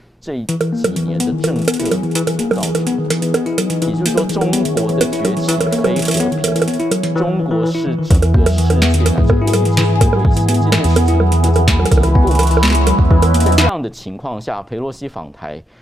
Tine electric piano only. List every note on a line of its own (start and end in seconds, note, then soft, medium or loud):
0.49 0.54 E3 medium
0.61 0.70 E3 medium
0.73 0.82 A#3 medium
0.84 0.94 F#3 medium
0.96 1.05 E3 medium
1.08 1.17 E3 medium
1.20 1.29 B3 medium
1.32 1.41 D#3 medium
1.44 1.53 E3 medium
1.56 1.65 E3 medium
1.68 1.77 B3 medium
1.80 1.91 E4 medium
1.92 2.01 F#3 medium
2.03 2.14 E3 medium
2.15 2.21 E3 medium
2.27 2.36 E3 medium
2.39 2.48 A#3 medium
2.51 2.60 F#3 medium
2.63 2.72 E3 medium
2.75 2.84 E3 medium
2.87 2.96 B3 medium
2.99 3.08 D#3 medium
3.11 3.20 E3 medium
3.22 3.32 E3 medium
3.34 3.44 B3 medium
3.46 3.58 E4 medium
3.58 3.67 F#3 medium
3.70 3.81 E3 medium
3.82 3.87 E3 medium
3.94 4.03 E3 medium
4.06 4.15 A#3 medium
4.18 4.27 F#3 medium
4.30 4.39 E3 medium
4.41 4.51 E3 medium
4.53 4.63 B3 loud
4.65 4.74 D#3 medium
4.77 4.86 E3 medium
4.89 4.98 E3 medium
5.01 5.10 B3 medium
5.13 5.24 E4 medium
5.25 5.34 F#3 medium
5.37 5.47 E3 medium
5.49 5.54 E3 loud
5.60 5.70 E3 medium
5.72 5.82 A#3 medium
5.84 5.94 F#3 medium
5.96 6.05 E3 medium
6.08 6.17 E3 medium
6.20 6.29 B3 loud
6.32 6.41 D#3 medium
6.44 6.53 E3 medium
6.56 6.65 E3 medium
6.68 6.77 B3 medium
6.79 6.91 E4 medium
6.91 7.01 F#3 medium
7.03 7.14 E3 medium
7.15 7.21 E3 loud
7.27 7.36 E3 medium
7.39 7.45 E3 medium
7.51 7.62 E3 loud
7.63 7.68 E3 medium
7.75 7.84 E4 medium
7.87 7.96 E3 medium
7.99 8.04 D#3 medium
8.11 8.16 E3 medium
8.22 8.32 E3 medium
8.34 8.44 A#3 medium
8.46 8.56 F#3 medium
8.58 8.67 E3 medium
8.70 8.79 E3 medium
8.82 8.91 B3 loud
8.94 9.03 D#3 medium
9.06 9.15 E3 medium
9.18 9.27 E3 medium
9.30 9.39 B3 medium
9.42 9.53 E4 medium
9.54 9.63 F#3 medium
9.65 9.76 E3 medium
9.77 9.83 E3 loud
9.89 9.98 E3 medium
10.01 10.10 A#3 medium
10.13 10.22 F#3 medium
10.25 10.34 E3 medium
10.37 10.46 E3 medium
10.49 10.58 B3 medium
10.61 10.70 D#3 medium
10.72 10.82 E3 medium
10.84 10.94 E3 medium
10.96 11.06 B3 medium
11.08 11.19 E4 medium
11.20 11.29 F#3 medium
11.32 11.43 E3 medium
11.44 11.49 E3 medium
11.56 11.65 E3 medium
11.68 11.77 A#3 medium
11.80 11.89 F#3 medium
11.91 12.01 E3 medium
12.03 12.13 E3 medium
12.15 12.24 B3 loud
12.27 12.36 D#3 medium
12.39 12.48 E3 medium
12.51 12.60 E3 medium
12.63 12.72 B3 medium
12.75 12.86 E4 medium
12.87 12.96 F#3 medium
12.99 13.09 E3 medium
13.11 13.16 E3 loud
13.22 13.32 E3 medium
13.34 13.44 A#3 medium
13.46 13.56 F#3 medium
13.58 13.67 E3 medium